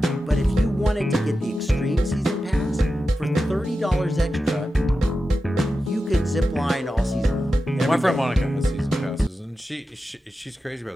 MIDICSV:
0, 0, Header, 1, 4, 480
1, 0, Start_track
1, 0, Key_signature, 3, "minor"
1, 0, Tempo, 555556
1, 505, Time_signature, 4, 2, 24, 8
1, 8008, End_track
2, 0, Start_track
2, 0, Title_t, "Tine electric piano"
2, 0, Program_c, 0, 4
2, 19, Note_on_c, 0, 52, 84
2, 23, Note_on_c, 0, 59, 71
2, 25, Note_on_c, 0, 61, 71
2, 27, Note_on_c, 0, 68, 93
2, 208, Note_off_c, 0, 52, 0
2, 210, Note_off_c, 0, 59, 0
2, 211, Note_off_c, 0, 61, 0
2, 212, Note_off_c, 0, 68, 0
2, 259, Note_on_c, 0, 54, 89
2, 262, Note_on_c, 0, 57, 77
2, 264, Note_on_c, 0, 64, 78
2, 267, Note_on_c, 0, 68, 92
2, 742, Note_off_c, 0, 54, 0
2, 743, Note_off_c, 0, 57, 0
2, 744, Note_off_c, 0, 64, 0
2, 746, Note_off_c, 0, 68, 0
2, 862, Note_on_c, 0, 54, 85
2, 863, Note_on_c, 0, 57, 77
2, 865, Note_on_c, 0, 64, 79
2, 870, Note_on_c, 0, 68, 96
2, 1142, Note_off_c, 0, 54, 0
2, 1143, Note_off_c, 0, 57, 0
2, 1144, Note_off_c, 0, 64, 0
2, 1146, Note_off_c, 0, 68, 0
2, 1216, Note_on_c, 0, 54, 83
2, 1219, Note_on_c, 0, 57, 82
2, 1221, Note_on_c, 0, 64, 68
2, 1224, Note_on_c, 0, 68, 85
2, 1406, Note_off_c, 0, 54, 0
2, 1408, Note_off_c, 0, 57, 0
2, 1409, Note_off_c, 0, 64, 0
2, 1410, Note_off_c, 0, 68, 0
2, 1457, Note_on_c, 0, 54, 93
2, 1461, Note_on_c, 0, 57, 82
2, 1462, Note_on_c, 0, 64, 70
2, 1466, Note_on_c, 0, 68, 91
2, 1833, Note_off_c, 0, 54, 0
2, 1835, Note_off_c, 0, 57, 0
2, 1836, Note_off_c, 0, 64, 0
2, 1837, Note_off_c, 0, 68, 0
2, 1941, Note_on_c, 0, 54, 80
2, 1944, Note_on_c, 0, 57, 73
2, 1944, Note_on_c, 0, 64, 74
2, 1949, Note_on_c, 0, 68, 89
2, 2129, Note_off_c, 0, 54, 0
2, 2130, Note_off_c, 0, 57, 0
2, 2131, Note_off_c, 0, 64, 0
2, 2133, Note_off_c, 0, 68, 0
2, 2182, Note_on_c, 0, 52, 81
2, 2185, Note_on_c, 0, 61, 77
2, 2187, Note_on_c, 0, 62, 70
2, 2190, Note_on_c, 0, 69, 90
2, 2663, Note_off_c, 0, 52, 0
2, 2665, Note_off_c, 0, 61, 0
2, 2666, Note_off_c, 0, 62, 0
2, 2667, Note_off_c, 0, 69, 0
2, 2784, Note_on_c, 0, 52, 92
2, 2785, Note_on_c, 0, 61, 78
2, 2788, Note_on_c, 0, 62, 77
2, 2790, Note_on_c, 0, 69, 94
2, 3063, Note_off_c, 0, 52, 0
2, 3064, Note_off_c, 0, 61, 0
2, 3065, Note_off_c, 0, 62, 0
2, 3066, Note_off_c, 0, 69, 0
2, 3141, Note_on_c, 0, 52, 78
2, 3146, Note_on_c, 0, 61, 76
2, 3146, Note_on_c, 0, 62, 68
2, 3149, Note_on_c, 0, 69, 86
2, 3329, Note_off_c, 0, 52, 0
2, 3331, Note_off_c, 0, 61, 0
2, 3331, Note_off_c, 0, 62, 0
2, 3333, Note_off_c, 0, 69, 0
2, 3384, Note_on_c, 0, 52, 85
2, 3386, Note_on_c, 0, 61, 82
2, 3389, Note_on_c, 0, 62, 83
2, 3391, Note_on_c, 0, 69, 94
2, 3756, Note_off_c, 0, 52, 0
2, 3757, Note_off_c, 0, 61, 0
2, 3759, Note_off_c, 0, 62, 0
2, 3760, Note_off_c, 0, 69, 0
2, 3864, Note_on_c, 0, 52, 84
2, 3867, Note_on_c, 0, 61, 74
2, 3867, Note_on_c, 0, 62, 72
2, 3870, Note_on_c, 0, 69, 91
2, 4050, Note_off_c, 0, 52, 0
2, 4052, Note_off_c, 0, 61, 0
2, 4052, Note_off_c, 0, 62, 0
2, 4053, Note_off_c, 0, 69, 0
2, 4103, Note_on_c, 0, 52, 78
2, 4106, Note_on_c, 0, 61, 78
2, 4108, Note_on_c, 0, 62, 69
2, 4111, Note_on_c, 0, 69, 87
2, 4290, Note_off_c, 0, 52, 0
2, 4291, Note_off_c, 0, 61, 0
2, 4292, Note_off_c, 0, 62, 0
2, 4294, Note_off_c, 0, 69, 0
2, 4343, Note_on_c, 0, 54, 83
2, 4345, Note_on_c, 0, 57, 76
2, 4349, Note_on_c, 0, 64, 86
2, 4350, Note_on_c, 0, 68, 89
2, 4623, Note_off_c, 0, 54, 0
2, 4624, Note_off_c, 0, 57, 0
2, 4626, Note_off_c, 0, 64, 0
2, 4627, Note_off_c, 0, 68, 0
2, 4702, Note_on_c, 0, 54, 85
2, 4704, Note_on_c, 0, 57, 80
2, 4706, Note_on_c, 0, 64, 80
2, 4709, Note_on_c, 0, 68, 90
2, 4982, Note_off_c, 0, 54, 0
2, 4983, Note_off_c, 0, 57, 0
2, 4984, Note_off_c, 0, 64, 0
2, 4986, Note_off_c, 0, 68, 0
2, 5062, Note_on_c, 0, 54, 84
2, 5066, Note_on_c, 0, 57, 78
2, 5067, Note_on_c, 0, 64, 70
2, 5069, Note_on_c, 0, 68, 88
2, 5249, Note_off_c, 0, 54, 0
2, 5251, Note_off_c, 0, 57, 0
2, 5252, Note_off_c, 0, 64, 0
2, 5253, Note_off_c, 0, 68, 0
2, 5304, Note_on_c, 0, 54, 81
2, 5306, Note_on_c, 0, 57, 80
2, 5308, Note_on_c, 0, 64, 77
2, 5310, Note_on_c, 0, 68, 93
2, 5676, Note_off_c, 0, 54, 0
2, 5677, Note_off_c, 0, 57, 0
2, 5678, Note_off_c, 0, 64, 0
2, 5679, Note_off_c, 0, 68, 0
2, 5787, Note_on_c, 0, 69, 62
2, 5792, Note_on_c, 0, 66, 51
2, 5900, Note_off_c, 0, 69, 0
2, 5903, Note_off_c, 0, 66, 0
2, 5904, Note_on_c, 0, 71, 76
2, 5911, Note_on_c, 0, 68, 60
2, 6018, Note_off_c, 0, 71, 0
2, 6022, Note_off_c, 0, 68, 0
2, 6026, Note_on_c, 0, 73, 66
2, 6031, Note_on_c, 0, 69, 61
2, 6139, Note_off_c, 0, 73, 0
2, 6142, Note_off_c, 0, 69, 0
2, 6146, Note_on_c, 0, 76, 58
2, 6152, Note_on_c, 0, 73, 51
2, 6259, Note_on_c, 0, 52, 84
2, 6262, Note_on_c, 0, 59, 73
2, 6263, Note_on_c, 0, 61, 81
2, 6266, Note_on_c, 0, 68, 96
2, 6373, Note_off_c, 0, 76, 0
2, 6376, Note_off_c, 0, 73, 0
2, 6541, Note_off_c, 0, 52, 0
2, 6542, Note_off_c, 0, 59, 0
2, 6543, Note_off_c, 0, 61, 0
2, 6544, Note_off_c, 0, 68, 0
2, 6621, Note_on_c, 0, 52, 80
2, 6623, Note_on_c, 0, 59, 74
2, 6625, Note_on_c, 0, 61, 80
2, 6628, Note_on_c, 0, 68, 88
2, 6902, Note_off_c, 0, 52, 0
2, 6903, Note_off_c, 0, 59, 0
2, 6904, Note_off_c, 0, 61, 0
2, 6905, Note_off_c, 0, 68, 0
2, 6982, Note_on_c, 0, 52, 88
2, 6984, Note_on_c, 0, 59, 80
2, 6985, Note_on_c, 0, 61, 76
2, 6986, Note_on_c, 0, 68, 92
2, 7169, Note_off_c, 0, 52, 0
2, 7170, Note_off_c, 0, 59, 0
2, 7171, Note_off_c, 0, 61, 0
2, 7171, Note_off_c, 0, 68, 0
2, 7222, Note_on_c, 0, 52, 81
2, 7226, Note_on_c, 0, 59, 71
2, 7227, Note_on_c, 0, 61, 75
2, 7229, Note_on_c, 0, 66, 74
2, 7283, Note_off_c, 0, 66, 0
2, 7284, Note_on_c, 0, 68, 92
2, 7595, Note_off_c, 0, 52, 0
2, 7597, Note_off_c, 0, 59, 0
2, 7598, Note_off_c, 0, 61, 0
2, 7627, Note_off_c, 0, 68, 0
2, 7700, Note_on_c, 0, 52, 88
2, 7702, Note_on_c, 0, 59, 82
2, 7705, Note_on_c, 0, 61, 79
2, 7707, Note_on_c, 0, 68, 84
2, 7888, Note_off_c, 0, 52, 0
2, 7889, Note_off_c, 0, 59, 0
2, 7891, Note_off_c, 0, 61, 0
2, 7892, Note_off_c, 0, 68, 0
2, 7941, Note_on_c, 0, 54, 85
2, 7943, Note_on_c, 0, 57, 70
2, 7945, Note_on_c, 0, 64, 74
2, 7948, Note_on_c, 0, 68, 85
2, 8008, Note_off_c, 0, 54, 0
2, 8008, Note_off_c, 0, 57, 0
2, 8008, Note_off_c, 0, 64, 0
2, 8008, Note_off_c, 0, 68, 0
2, 8008, End_track
3, 0, Start_track
3, 0, Title_t, "Slap bass"
3, 0, Program_c, 1, 36
3, 24, Note_on_c, 1, 49, 91
3, 126, Note_off_c, 1, 49, 0
3, 266, Note_on_c, 1, 37, 90
3, 367, Note_off_c, 1, 37, 0
3, 384, Note_on_c, 1, 35, 93
3, 486, Note_off_c, 1, 35, 0
3, 504, Note_on_c, 1, 37, 93
3, 708, Note_off_c, 1, 37, 0
3, 865, Note_on_c, 1, 49, 103
3, 966, Note_off_c, 1, 49, 0
3, 986, Note_on_c, 1, 45, 98
3, 1189, Note_off_c, 1, 45, 0
3, 1465, Note_on_c, 1, 49, 102
3, 1668, Note_off_c, 1, 49, 0
3, 1826, Note_on_c, 1, 37, 90
3, 1927, Note_off_c, 1, 37, 0
3, 2184, Note_on_c, 1, 38, 102
3, 2388, Note_off_c, 1, 38, 0
3, 2425, Note_on_c, 1, 38, 100
3, 2628, Note_off_c, 1, 38, 0
3, 2783, Note_on_c, 1, 50, 85
3, 2885, Note_off_c, 1, 50, 0
3, 2904, Note_on_c, 1, 38, 91
3, 3108, Note_off_c, 1, 38, 0
3, 3382, Note_on_c, 1, 50, 93
3, 3587, Note_off_c, 1, 50, 0
3, 3748, Note_on_c, 1, 38, 91
3, 3848, Note_off_c, 1, 38, 0
3, 3862, Note_on_c, 1, 50, 89
3, 3965, Note_off_c, 1, 50, 0
3, 4103, Note_on_c, 1, 38, 87
3, 4206, Note_off_c, 1, 38, 0
3, 4224, Note_on_c, 1, 28, 88
3, 4343, Note_off_c, 1, 28, 0
3, 4343, Note_on_c, 1, 30, 103
3, 4548, Note_off_c, 1, 30, 0
3, 4704, Note_on_c, 1, 42, 83
3, 4806, Note_off_c, 1, 42, 0
3, 4823, Note_on_c, 1, 37, 93
3, 5027, Note_off_c, 1, 37, 0
3, 5305, Note_on_c, 1, 42, 86
3, 5509, Note_off_c, 1, 42, 0
3, 5664, Note_on_c, 1, 40, 90
3, 5766, Note_off_c, 1, 40, 0
3, 6025, Note_on_c, 1, 35, 88
3, 6228, Note_off_c, 1, 35, 0
3, 6265, Note_on_c, 1, 37, 111
3, 6469, Note_off_c, 1, 37, 0
3, 6626, Note_on_c, 1, 49, 83
3, 6748, Note_off_c, 1, 49, 0
3, 6748, Note_on_c, 1, 47, 101
3, 6950, Note_off_c, 1, 47, 0
3, 7226, Note_on_c, 1, 49, 88
3, 7429, Note_off_c, 1, 49, 0
3, 7589, Note_on_c, 1, 37, 90
3, 7689, Note_off_c, 1, 37, 0
3, 7712, Note_on_c, 1, 49, 87
3, 7811, Note_off_c, 1, 49, 0
3, 7945, Note_on_c, 1, 37, 96
3, 8008, Note_off_c, 1, 37, 0
3, 8008, End_track
4, 0, Start_track
4, 0, Title_t, "Drums"
4, 22, Note_on_c, 9, 42, 104
4, 30, Note_on_c, 9, 38, 125
4, 31, Note_on_c, 9, 56, 68
4, 39, Note_on_c, 9, 39, 100
4, 108, Note_off_c, 9, 42, 0
4, 116, Note_off_c, 9, 38, 0
4, 117, Note_off_c, 9, 56, 0
4, 125, Note_off_c, 9, 39, 0
4, 265, Note_on_c, 9, 36, 82
4, 265, Note_on_c, 9, 46, 57
4, 351, Note_off_c, 9, 36, 0
4, 352, Note_off_c, 9, 46, 0
4, 384, Note_on_c, 9, 36, 91
4, 470, Note_off_c, 9, 36, 0
4, 493, Note_on_c, 9, 56, 71
4, 503, Note_on_c, 9, 42, 86
4, 504, Note_on_c, 9, 36, 126
4, 579, Note_off_c, 9, 56, 0
4, 589, Note_off_c, 9, 42, 0
4, 591, Note_off_c, 9, 36, 0
4, 741, Note_on_c, 9, 42, 77
4, 745, Note_on_c, 9, 56, 65
4, 746, Note_on_c, 9, 36, 98
4, 828, Note_off_c, 9, 42, 0
4, 831, Note_off_c, 9, 56, 0
4, 832, Note_off_c, 9, 36, 0
4, 975, Note_on_c, 9, 56, 66
4, 982, Note_on_c, 9, 42, 87
4, 987, Note_on_c, 9, 38, 97
4, 996, Note_on_c, 9, 39, 83
4, 1062, Note_off_c, 9, 56, 0
4, 1069, Note_off_c, 9, 42, 0
4, 1073, Note_off_c, 9, 38, 0
4, 1083, Note_off_c, 9, 39, 0
4, 1225, Note_on_c, 9, 46, 64
4, 1312, Note_off_c, 9, 46, 0
4, 1464, Note_on_c, 9, 36, 114
4, 1468, Note_on_c, 9, 42, 96
4, 1472, Note_on_c, 9, 56, 64
4, 1551, Note_off_c, 9, 36, 0
4, 1554, Note_off_c, 9, 42, 0
4, 1559, Note_off_c, 9, 56, 0
4, 1704, Note_on_c, 9, 36, 96
4, 1706, Note_on_c, 9, 42, 73
4, 1711, Note_on_c, 9, 56, 71
4, 1790, Note_off_c, 9, 36, 0
4, 1792, Note_off_c, 9, 42, 0
4, 1797, Note_off_c, 9, 56, 0
4, 1943, Note_on_c, 9, 42, 98
4, 1949, Note_on_c, 9, 56, 66
4, 1951, Note_on_c, 9, 38, 106
4, 1960, Note_on_c, 9, 39, 86
4, 2029, Note_off_c, 9, 42, 0
4, 2036, Note_off_c, 9, 56, 0
4, 2037, Note_off_c, 9, 38, 0
4, 2047, Note_off_c, 9, 39, 0
4, 2185, Note_on_c, 9, 36, 81
4, 2186, Note_on_c, 9, 46, 57
4, 2271, Note_off_c, 9, 36, 0
4, 2273, Note_off_c, 9, 46, 0
4, 2411, Note_on_c, 9, 56, 72
4, 2424, Note_on_c, 9, 42, 90
4, 2425, Note_on_c, 9, 36, 126
4, 2497, Note_off_c, 9, 56, 0
4, 2510, Note_off_c, 9, 42, 0
4, 2511, Note_off_c, 9, 36, 0
4, 2663, Note_on_c, 9, 42, 82
4, 2665, Note_on_c, 9, 56, 60
4, 2666, Note_on_c, 9, 36, 87
4, 2750, Note_off_c, 9, 42, 0
4, 2752, Note_off_c, 9, 56, 0
4, 2753, Note_off_c, 9, 36, 0
4, 2897, Note_on_c, 9, 56, 68
4, 2904, Note_on_c, 9, 42, 81
4, 2908, Note_on_c, 9, 38, 94
4, 2917, Note_on_c, 9, 39, 71
4, 2983, Note_off_c, 9, 56, 0
4, 2990, Note_off_c, 9, 42, 0
4, 2995, Note_off_c, 9, 38, 0
4, 3004, Note_off_c, 9, 39, 0
4, 3146, Note_on_c, 9, 46, 69
4, 3233, Note_off_c, 9, 46, 0
4, 3383, Note_on_c, 9, 36, 107
4, 3386, Note_on_c, 9, 42, 92
4, 3392, Note_on_c, 9, 56, 60
4, 3469, Note_off_c, 9, 36, 0
4, 3472, Note_off_c, 9, 42, 0
4, 3478, Note_off_c, 9, 56, 0
4, 3622, Note_on_c, 9, 36, 90
4, 3623, Note_on_c, 9, 42, 66
4, 3629, Note_on_c, 9, 56, 73
4, 3708, Note_off_c, 9, 36, 0
4, 3710, Note_off_c, 9, 42, 0
4, 3716, Note_off_c, 9, 56, 0
4, 3858, Note_on_c, 9, 42, 104
4, 3866, Note_on_c, 9, 38, 116
4, 3869, Note_on_c, 9, 56, 76
4, 3876, Note_on_c, 9, 39, 86
4, 3945, Note_off_c, 9, 42, 0
4, 3953, Note_off_c, 9, 38, 0
4, 3955, Note_off_c, 9, 56, 0
4, 3962, Note_off_c, 9, 39, 0
4, 4103, Note_on_c, 9, 36, 78
4, 4104, Note_on_c, 9, 42, 55
4, 4189, Note_off_c, 9, 36, 0
4, 4190, Note_off_c, 9, 42, 0
4, 4222, Note_on_c, 9, 36, 88
4, 4309, Note_off_c, 9, 36, 0
4, 4331, Note_on_c, 9, 56, 66
4, 4342, Note_on_c, 9, 42, 96
4, 4343, Note_on_c, 9, 36, 127
4, 4418, Note_off_c, 9, 56, 0
4, 4428, Note_off_c, 9, 42, 0
4, 4429, Note_off_c, 9, 36, 0
4, 4580, Note_on_c, 9, 42, 79
4, 4581, Note_on_c, 9, 56, 59
4, 4585, Note_on_c, 9, 36, 88
4, 4667, Note_off_c, 9, 42, 0
4, 4668, Note_off_c, 9, 56, 0
4, 4671, Note_off_c, 9, 36, 0
4, 4813, Note_on_c, 9, 56, 68
4, 4823, Note_on_c, 9, 42, 90
4, 4828, Note_on_c, 9, 38, 97
4, 4837, Note_on_c, 9, 39, 78
4, 4900, Note_off_c, 9, 56, 0
4, 4909, Note_off_c, 9, 42, 0
4, 4914, Note_off_c, 9, 38, 0
4, 4923, Note_off_c, 9, 39, 0
4, 5064, Note_on_c, 9, 46, 66
4, 5150, Note_off_c, 9, 46, 0
4, 5303, Note_on_c, 9, 36, 111
4, 5307, Note_on_c, 9, 42, 94
4, 5309, Note_on_c, 9, 56, 65
4, 5390, Note_off_c, 9, 36, 0
4, 5394, Note_off_c, 9, 42, 0
4, 5396, Note_off_c, 9, 56, 0
4, 5543, Note_on_c, 9, 36, 88
4, 5545, Note_on_c, 9, 42, 60
4, 5551, Note_on_c, 9, 56, 65
4, 5629, Note_off_c, 9, 36, 0
4, 5631, Note_off_c, 9, 42, 0
4, 5637, Note_off_c, 9, 56, 0
4, 5782, Note_on_c, 9, 42, 110
4, 5789, Note_on_c, 9, 56, 77
4, 5791, Note_on_c, 9, 38, 121
4, 5800, Note_on_c, 9, 39, 93
4, 5869, Note_off_c, 9, 42, 0
4, 5876, Note_off_c, 9, 56, 0
4, 5877, Note_off_c, 9, 38, 0
4, 5886, Note_off_c, 9, 39, 0
4, 6024, Note_on_c, 9, 36, 76
4, 6026, Note_on_c, 9, 46, 59
4, 6111, Note_off_c, 9, 36, 0
4, 6112, Note_off_c, 9, 46, 0
4, 6255, Note_on_c, 9, 56, 68
4, 6262, Note_on_c, 9, 42, 90
4, 6264, Note_on_c, 9, 36, 125
4, 6342, Note_off_c, 9, 56, 0
4, 6349, Note_off_c, 9, 42, 0
4, 6351, Note_off_c, 9, 36, 0
4, 6503, Note_on_c, 9, 42, 74
4, 6505, Note_on_c, 9, 56, 63
4, 6506, Note_on_c, 9, 36, 99
4, 6590, Note_off_c, 9, 42, 0
4, 6592, Note_off_c, 9, 36, 0
4, 6592, Note_off_c, 9, 56, 0
4, 6738, Note_on_c, 9, 56, 68
4, 6744, Note_on_c, 9, 42, 96
4, 6748, Note_on_c, 9, 38, 93
4, 6758, Note_on_c, 9, 39, 74
4, 6825, Note_off_c, 9, 56, 0
4, 6830, Note_off_c, 9, 42, 0
4, 6835, Note_off_c, 9, 38, 0
4, 6844, Note_off_c, 9, 39, 0
4, 6985, Note_on_c, 9, 46, 62
4, 7071, Note_off_c, 9, 46, 0
4, 7224, Note_on_c, 9, 36, 121
4, 7227, Note_on_c, 9, 42, 97
4, 7233, Note_on_c, 9, 56, 65
4, 7310, Note_off_c, 9, 36, 0
4, 7313, Note_off_c, 9, 42, 0
4, 7320, Note_off_c, 9, 56, 0
4, 7463, Note_on_c, 9, 36, 89
4, 7465, Note_on_c, 9, 42, 70
4, 7474, Note_on_c, 9, 56, 69
4, 7550, Note_off_c, 9, 36, 0
4, 7551, Note_off_c, 9, 42, 0
4, 7560, Note_off_c, 9, 56, 0
4, 7701, Note_on_c, 9, 42, 109
4, 7709, Note_on_c, 9, 38, 105
4, 7710, Note_on_c, 9, 56, 67
4, 7719, Note_on_c, 9, 39, 92
4, 7788, Note_off_c, 9, 42, 0
4, 7796, Note_off_c, 9, 38, 0
4, 7797, Note_off_c, 9, 56, 0
4, 7805, Note_off_c, 9, 39, 0
4, 7944, Note_on_c, 9, 36, 79
4, 7945, Note_on_c, 9, 46, 68
4, 8008, Note_off_c, 9, 36, 0
4, 8008, Note_off_c, 9, 46, 0
4, 8008, End_track
0, 0, End_of_file